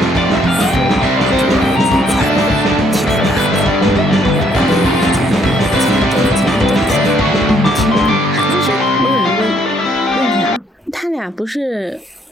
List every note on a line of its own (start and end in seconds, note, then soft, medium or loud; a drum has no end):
0.00 0.11 F1 medium
0.00 0.13 F2 medium
0.00 0.14 C3 medium
0.00 0.15 F3 medium
0.00 0.14 A3 medium
0.00 0.15 C4 medium
0.00 0.13 F4 loud
0.00 snare loud
0.14 0.26 F1 medium
0.14 0.43 F2 medium
0.14 0.43 C3 medium
0.14 0.42 F3 medium
0.14 0.43 A3 medium
0.14 0.43 C4 medium
0.14 0.44 F4 loud
0.14 0.30 D5 medium
0.14 kick loud
0.14 ride medium
0.30 0.40 F1 medium
0.30 0.46 E5 medium
0.30 snare loud
0.37 kick medium
0.43 0.55 F1 medium
0.43 0.57 F2 medium
0.43 0.58 C3 medium
0.43 0.72 F3 medium
0.43 0.72 A3 loud
0.43 0.72 C4 medium
0.43 0.71 F4 loud
0.43 0.60 F5 medium
0.43 kick medium
0.43 ride medium
0.59 0.70 F1 medium
0.59 1.01 G5 medium
0.59 snare loud
0.72 0.84 F1 medium
0.72 0.87 F2 medium
0.72 0.88 C3 medium
0.72 1.02 F3 medium
0.72 1.02 A3 medium
0.72 1.02 C4 loud
0.72 1.01 F4 loud
0.72 kick loud
0.72 ride medium
0.89 0.99 B1 medium
0.89 snare loud
0.96 kick medium
1.01 1.13 C2 medium
1.01 1.32 C3 medium
1.01 1.31 G3 loud
1.01 1.31 C4 loud
1.01 1.30 E4 loud
1.01 1.16 E5 medium
1.01 kick loud
1.01 ride medium
1.17 1.29 C2 loud
1.17 1.32 D5 medium
1.17 snare loud
1.31 1.59 C3 medium
1.31 1.44 C3 medium
1.31 1.60 G3 medium
1.31 1.60 C4 medium
1.31 1.61 E4 loud
1.31 1.46 C5 loud
1.31 kick loud
1.31 ride medium
1.47 1.57 C2 medium
1.47 snare loud
1.55 kick medium
1.61 1.73 C2 medium
1.61 1.90 C3 medium
1.61 1.89 G3 medium
1.61 1.89 C4 loud
1.61 1.89 E4 loud
1.61 1.75 G5 loud
1.61 kick medium
1.61 ride medium
1.77 1.87 C2 medium
1.77 2.02 A#5 medium
1.77 snare loud
1.90 2.02 C2 loud
1.90 2.19 C3 medium
1.90 2.19 G3 medium
1.90 2.19 C4 medium
1.90 2.19 E4 loud
1.90 kick loud
1.90 ride medium
2.03 2.18 G5 medium
2.07 2.17 C2 loud
2.07 snare loud
2.14 kick medium
2.18 2.31 D2 medium
2.18 2.49 D3 loud
2.18 2.49 F#3 loud
2.18 2.48 A3 loud
2.18 2.48 D4 loud
2.18 2.76 A5 loud
2.18 kick loud
2.18 ride medium
2.36 2.46 D2 loud
2.36 snare loud
2.49 2.60 D2 medium
2.49 2.77 D3 medium
2.49 2.78 F#3 medium
2.49 2.78 A3 medium
2.49 2.78 D4 loud
2.49 kick loud
2.49 ride medium
2.65 2.76 D2 medium
2.65 snare loud
2.72 kick medium
2.78 2.90 D2 medium
2.78 3.07 D3 medium
2.78 3.07 F#3 loud
2.78 3.07 A3 loud
2.78 3.06 D4 loud
2.78 kick medium
2.78 ride medium
2.93 3.06 D2 medium
2.93 snare loud
3.07 3.19 D2 loud
3.07 3.35 D3 medium
3.07 3.37 F#3 loud
3.07 3.37 A3 loud
3.07 3.37 D4 loud
3.07 3.21 E5 loud
3.07 kick loud
3.07 ride medium
3.21 3.34 F#1 medium
3.21 3.36 D5 medium
3.21 snare loud
3.29 kick medium
3.37 3.48 G1 medium
3.37 3.67 G2 medium
3.37 3.66 D3 loud
3.37 3.65 G3 loud
3.37 3.65 B3 medium
3.37 3.65 D4 loud
3.37 3.51 B4 medium
3.37 kick medium
3.37 ride medium
3.52 3.64 G1 medium
3.52 3.68 E5 medium
3.52 snare loud
3.65 3.77 G2 medium
3.65 3.94 G2 medium
3.65 3.95 D3 loud
3.65 3.95 G3 medium
3.65 3.96 B3 loud
3.65 3.96 D4 loud
3.65 3.82 D5 medium
3.65 kick loud
3.65 ride medium
3.81 3.93 G1 medium
3.81 3.96 B4 loud
3.81 snare loud
3.88 kick medium
3.95 4.07 G1 medium
3.95 4.25 G2 medium
3.95 4.25 D3 medium
3.95 4.24 G3 medium
3.95 4.24 B3 loud
3.95 4.23 D4 loud
3.95 4.10 E5 loud
3.95 kick medium
3.95 ride medium
4.08 4.22 G1 medium
4.08 4.23 D5 medium
4.08 snare loud
4.23 4.36 G1 medium
4.23 4.54 G2 medium
4.23 4.54 D3 medium
4.23 4.54 G3 loud
4.23 4.54 B3 medium
4.23 4.54 D4 loud
4.23 4.39 B4 medium
4.23 kick loud
4.23 snare medium
4.40 4.56 E1 medium
4.40 4.55 E5 medium
4.40 floor tom medium
4.54 4.66 F1 medium
4.54 4.85 F2 medium
4.54 4.85 C3 medium
4.54 4.85 F3 medium
4.54 4.84 A3 loud
4.54 4.84 C4 loud
4.54 4.68 D5 medium
4.54 kick loud
4.54 crash loud
4.68 4.80 F1 medium
4.68 4.83 B4 medium
4.68 snare loud
4.84 4.96 F1 medium
4.84 5.11 F2 medium
4.84 5.13 C3 medium
4.84 5.13 F3 medium
4.84 5.13 A3 medium
4.84 5.13 C4 loud
4.84 5.14 F4 loud
4.84 kick loud
4.84 ride medium
5.01 5.11 F1 medium
5.01 snare loud
5.07 kick medium
5.13 5.25 F1 medium
5.13 5.44 F2 loud
5.13 5.43 C3 loud
5.13 5.43 F3 medium
5.13 5.43 A3 medium
5.13 5.42 C4 loud
5.13 kick medium
5.13 ride medium
5.30 5.40 F1 medium
5.30 snare loud
5.43 5.55 F1 medium
5.43 5.73 F2 medium
5.43 5.71 C3 medium
5.43 5.72 F3 loud
5.43 5.72 A3 loud
5.43 5.72 C4 loud
5.43 5.59 E5 loud
5.43 kick loud
5.43 ride medium
5.59 5.70 A1 medium
5.59 5.73 D5 medium
5.59 snare loud
5.66 kick medium
5.72 5.83 C2 medium
5.72 6.02 C3 medium
5.72 6.01 G3 loud
5.72 6.01 C4 loud
5.72 6.00 E4 loud
5.72 5.88 B4 medium
5.72 kick loud
5.72 ride medium
5.88 5.99 C2 medium
5.88 6.03 E5 loud
5.88 snare loud
6.01 6.13 C3 loud
6.01 6.31 C3 medium
6.01 6.31 G3 medium
6.01 6.32 C4 loud
6.01 6.32 E4 loud
6.01 6.15 D5 loud
6.01 kick loud
6.01 ride medium
6.15 6.28 C2 medium
6.15 6.30 B4 loud
6.15 snare loud
6.24 kick medium
6.30 6.42 C2 loud
6.30 6.61 C3 medium
6.30 6.61 G3 loud
6.30 6.60 C4 medium
6.30 6.59 E4 loud
6.30 6.46 E5 loud
6.30 kick loud
6.30 ride medium
6.46 6.58 C2 medium
6.46 6.60 D5 medium
6.46 snare loud
6.60 6.72 C2 medium
6.60 6.90 C3 medium
6.60 6.90 G3 medium
6.60 6.90 C4 loud
6.60 6.89 E4 loud
6.60 6.75 B4 loud
6.60 kick loud
6.60 ride medium
6.75 6.88 E2 medium
6.75 6.90 E5 medium
6.75 snare loud
6.82 kick medium
6.88 7.00 D2 medium
6.88 7.20 D3 medium
6.88 7.20 F#3 medium
6.88 7.19 A3 loud
6.88 7.05 D5 medium
6.88 kick loud
6.88 ride medium
6.92 7.19 D4 loud
7.04 7.17 D2 loud
7.04 7.20 B4 medium
7.04 snare loud
7.18 7.30 D2 medium
7.18 7.47 D3 medium
7.18 7.47 F#3 medium
7.18 7.48 A3 loud
7.18 7.48 D4 loud
7.18 7.49 F#4 loud
7.18 kick loud
7.18 ride medium
7.34 7.46 D2 loud
7.34 snare loud
7.41 kick medium
7.48 7.60 D2 loud
7.48 7.78 D3 loud
7.48 7.77 F#3 loud
7.48 7.78 A3 loud
7.48 7.77 D4 loud
7.48 kick loud
7.48 ride medium
7.65 7.75 D2 medium
7.65 7.79 D6 loud
7.65 snare loud
7.78 7.89 D2 loud
7.78 8.07 D3 loud
7.78 8.07 F#3 loud
7.78 8.07 A3 loud
7.78 8.07 D4 loud
7.78 kick loud
7.78 ride medium
7.92 8.04 G2 loud
7.92 8.09 C6 medium
7.92 snare loud
8.01 kick medium
8.08 8.37 G2 loud
8.08 8.37 D3 medium
8.08 8.37 G3 loud
8.08 8.36 B3 loud
8.08 8.36 D4 loud
8.08 8.23 D6 loud
8.37 8.67 G2 medium
8.37 8.66 D3 loud
8.37 8.65 G3 loud
8.37 8.66 B3 loud
8.37 8.66 D4 loud
8.37 8.51 D6 medium
8.52 8.67 D6 loud
8.67 8.98 C3 loud
8.67 8.97 G3 loud
8.67 8.97 C4 loud
8.67 8.96 E4 loud
8.81 8.94 C6 medium
8.95 9.26 C3 loud
8.95 9.26 G3 loud
8.95 9.26 C4 loud
8.95 9.25 E4 loud
8.95 9.24 C6 loud
9.25 9.55 G2 loud
9.25 9.55 D3 loud
9.25 9.55 G3 loud
9.25 9.40 F4 medium
9.25 9.40 F5 medium
9.41 9.69 E4 medium
9.41 9.66 E5 medium
9.56 9.84 G2 medium
9.56 9.84 D3 loud
9.56 9.84 G3 loud
9.66 9.83 D4 medium
9.66 9.79 D5 medium
9.79 10.10 E4 medium
9.79 10.12 E5 loud
9.85 10.14 C3 loud
9.85 10.14 G3 loud
9.85 10.14 C4 loud
10.07 10.26 G5 loud
10.12 10.43 C3 medium
10.12 10.43 G3 loud
10.12 10.43 C4 loud
10.12 10.25 G4 medium
10.22 10.54 F4 medium
10.22 10.56 F5 loud
10.45 10.56 G2 loud
10.45 10.56 D3 loud
10.45 10.56 G3 loud
10.53 10.56 G5 loud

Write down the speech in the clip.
然后这个案子才提出来，嗯慢慢给进行进行诊进行诊破。嗯，天呐！但是我有一个问题啊，他俩不是